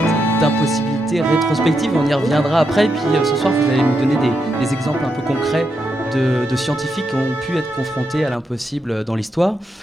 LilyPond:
<<
  \new Staff \with { instrumentName = "Violin" } { \time 3/4 \key a \major \tempo 4 = 156 a'2~ a'8 r8 | cis''8 fis''4. e''4 | e''4 fis''2 | f''2 d''4 |
e''4 fis''4 e''8 r8 | cis''2.~ | cis''2. | }
  \new Staff \with { instrumentName = "Cello" } { \time 3/4 \key a \major a2~ a8 r8 | e'4 b16 cis'16 d'16 cis'16 b8. a16 | cis'8. b16 d'8. e'16 gis'4 | d'4 b16 cis'16 d'16 cis'16 b8. a16 |
cis'8. b16 d'8. e'16 gis'4 | a'2.~ | a'2. | }
  \new Staff \with { instrumentName = "Grand piano" } { \time 3/4 \key a \major <a, a cis' e'>2. | a,4 <a cis' e'>4 <a cis' e'>4 | a,4 <b d' e'>4 <b d' e'>4 | a,4 <a d' f'>4 <a d' f'>4 |
a,4 <b d' e'>4 <b d' e'>4 | <a, a cis' e' cis''>2.~ | <a, a cis' e' cis''>2. | }
  \new Staff \with { instrumentName = "Violin" } { \time 3/4 \key a \major cis'2~ cis'8 r8 | r2. | r2. | r2. |
r2. | r2. | r2. | }
>>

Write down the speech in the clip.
d'impossibilité rétrospective. Et on y reviendra après. Et puis ce soir, vous allez nous donner des, exemples un peu concrets de, de, scientifiques qui ont pu être confrontés à l'impossible dans l'histoire.